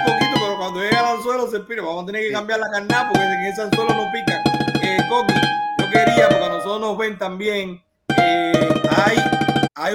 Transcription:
0.00 0.48 F5 medium
0.00 0.13 G5 medium
0.07 0.87 G#5 medium
0.21 0.41 C6 medium
0.35 0.98 B5 medium
0.92 1.78 C6 medium
2.90 3.20 G#5 medium
3.14 3.79 G5 medium
3.73 3.95 G#5 medium
3.89 4.33 G5 medium
4.27 4.45 G#5 medium
4.46 4.53 G#5 medium
4.54 4.60 G#5 medium
4.60 4.67 G#5 medium
4.68 4.74 G#5 medium
4.75 4.83 G#5 medium
4.83 5.05 G#5 medium
4.99 5.35 G5 medium
5.29 5.42 G#5 medium
5.36 5.49 G5 medium
5.43 5.85 G#5 medium
5.79 6.62 G5 medium
5.95 6.84 F5 medium
6.07 6.23 D#5 medium
6.17 6.37 D5 medium
6.31 7.60 D#5 medium
8.10 8.92 G5 medium
8.18 9.07 F5 medium
8.54 8.61 D#5 medium
8.61 8.70 D#5 medium
8.70 8.75 D#5 medium
8.75 8.84 D#5 medium
8.84 8.91 D#5 medium
8.92 8.97 D#5 medium
8.98 9.06 D#5 medium
9.06 9.68 D#5 medium
9.17 9.25 G5 medium
9.26 9.32 G5 medium
9.32 9.41 G5 medium
9.41 9.48 G5 medium
9.48 9.55 G5 medium
9.56 9.63 G5 medium
9.63 9.68 G5 medium

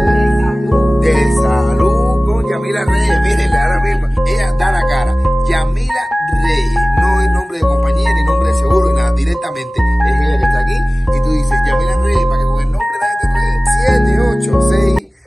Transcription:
0.06 0.48 A#1 loud
0.06 0.68 C#3 loud
0.06 0.68 G#3 medium
0.06 0.68 A#3 medium
0.06 0.69 F4 medium
0.06 0.69 G#4 loud
0.06 0.48 G#5 loud
0.06 0.48 G#6 medium
0.71 1.49 A#1 loud
0.71 1.12 C#3 medium
0.71 1.12 G#3 medium
0.71 1.13 A#3 medium
0.71 1.13 F4 medium
0.71 1.13 G#4 medium
0.71 1.13 C#5 medium
0.71 1.12 C#6 medium
1.14 1.76 C#3 medium
1.14 1.76 G#3 medium
1.14 1.76 A#3 medium
1.14 1.76 F4 medium
1.14 1.77 G#4 medium
1.14 1.35 A#5 medium
1.14 1.36 A#6 medium
1.37 1.78 C#5 medium
1.37 1.77 C#6 medium
1.48 1.65 C#2 loud
1.64 1.79 A#1 loud
1.80 2.42 A#1 loud
1.80 2.21 C#5 medium
1.80 2.20 C#6 loud
2.44 2.85 C5 medium
2.44 2.85 C6 medium
2.88 3.50 A#1 loud
2.88 3.08 A#5 medium
2.88 3.08 A#6 medium
3.09 3.50 G#5 medium
3.09 3.50 G#6 medium
3.52 4.14 F1 loud
3.52 3.93 G#5 loud
3.52 3.93 G#6 medium
4.17 5.05 F1 loud
4.17 4.58 C5 medium
4.17 4.57 C6 medium
4.60 4.81 G#5 medium
4.60 4.81 G#6 medium
4.82 5.23 C5 medium
4.82 5.22 C6 medium
5.03 5.24 C2 loud
5.25 5.87 F1 loud
5.25 5.66 C5 medium
5.25 5.65 C6 loud
5.89 6.10 A#5 medium
5.89 6.10 A#6 medium
6.11 6.42 G#5 medium
6.11 6.43 G#6 medium
6.33 6.95 F1 loud
6.44 6.74 A#5 medium
6.44 6.74 A#6 medium
6.76 6.96 G#5 medium
6.76 6.97 G#6 medium
6.97 7.39 A#1 loud
6.97 7.38 G#5 loud
6.97 7.39 G#6 medium
7.62 8.40 A#1 loud
7.62 8.03 C#5 medium
7.62 8.03 C#6 medium
8.05 8.26 A#5 medium
8.05 8.26 A#6 medium
8.28 8.68 C#5 medium
8.28 8.68 C#6 medium
8.38 8.56 C#2 loud
8.54 8.69 A#1 loud
8.70 9.32 A#1 loud
8.70 9.11 C#5 medium
8.70 9.11 C#6 loud
9.34 9.76 C5 medium
9.34 9.75 C6 medium
9.78 10.40 A#1 loud
9.78 9.99 A#5 medium
9.78 9.99 A#6 medium
10.00 10.40 G#5 medium
10.00 10.41 G#6 medium
10.43 11.05 F1 loud
10.43 10.83 G#5 loud
10.43 10.84 G#6 medium
11.07 11.96 F1 loud
11.07 11.48 C5 medium
11.07 11.48 C6 medium
11.51 11.71 G#5 medium
11.51 11.72 G#6 medium
11.72 12.13 C5 medium
11.72 12.13 C6 medium
11.94 12.14 C2 loud
12.15 12.78 F1 loud
12.15 12.56 C5 medium
12.15 12.56 C6 loud
12.80 13.01 A#5 medium
12.80 13.01 A#6 medium
13.02 13.33 G#5 medium
13.02 13.33 G#6 medium
13.23 13.86 F1 loud
13.35 13.65 A#5 medium
13.35 13.65 A#6 medium
13.67 13.87 G#5 medium
13.67 13.87 G#6 medium
13.87 14.30 A#1 loud
13.87 14.49 C#3 medium
13.87 14.49 G#3 medium
13.87 14.50 A#3 medium
13.87 14.50 F4 medium
13.87 14.50 G#4 loud
13.87 14.29 G#5 loud
13.87 14.29 G#6 medium
14.52 14.99 A#1 loud
14.52 14.93 C#3 medium
14.52 14.94 G#3 medium
14.52 14.94 A#3 medium
14.52 14.94 F4 medium
14.52 14.94 G#4 medium
14.52 14.94 C#5 medium
14.52 14.94 C#6 medium
14.95 14.99 C#3 medium
14.95 14.99 G#3 medium

